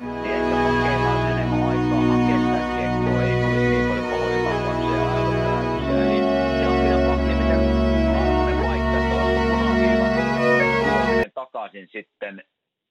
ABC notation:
X:1
M:12/8
L:1/16
Q:3/8=44
K:B
V:1 name="Violin section"
d6 d6 d12 | e6 e6 e12 |]
V:2 name="Cello section"
G6 F6 B4 A2 G6 | F6 E4 F2 A6- A B d c B A |]
V:3 name="Violin section"
E6 D6 F4 F2 E6 | C6 C4 D2 F6- F G B A G F |]
V:4 name="Viola section"
[B,F]6 [B,F]6 [B,F]12 | [A,F]6 [A,F]6 [A,F]12 |]
V:5 name="Double bass section" clef=bass
B,,,24 | C,,24 |]